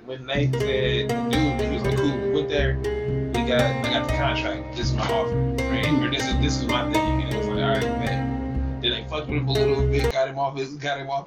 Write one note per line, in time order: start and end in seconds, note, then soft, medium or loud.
0.35 0.75 C2 medium
0.53 0.60 A#3 soft
0.60 1.09 G#3 medium
0.84 1.24 C2 medium
1.09 1.33 A#3 medium
1.33 1.74 C2 medium
1.33 1.59 C4 medium
1.59 1.84 G#3 medium
1.84 2.44 C2 medium
1.84 1.91 G3 medium
1.92 1.97 G#3 soft
1.97 2.37 G3 medium
2.58 2.98 C2 medium
2.84 3.34 G#3 medium
3.08 3.48 C2 medium
3.34 3.60 A#3 medium
3.58 3.97 C2 medium
3.58 3.83 C4 medium
3.84 4.08 D4 medium
4.08 4.68 C2 medium
4.08 4.60 D#4 medium
4.82 5.22 C2 medium
5.09 5.59 A#3 medium
5.32 5.72 C2 medium
5.58 5.83 C4 medium
5.81 6.21 C2 medium
5.81 6.06 D4 medium
6.20 6.71 C4 medium
6.31 6.91 C2 medium
6.69 6.94 D4 medium
6.94 7.17 D#4 medium
7.05 7.45 C2 medium
7.31 7.76 G#3 medium
7.55 7.95 C2 medium
7.75 7.81 C4 soft
7.82 8.06 A#3 medium
8.05 8.45 C2 medium
8.05 8.77 C4 medium
8.55 9.14 C2 medium
9.29 9.69 C2 medium
9.55 9.96 G#3 medium
9.79 10.11 C2 medium
9.99 10.05 C4 soft
10.04 10.11 A#3 medium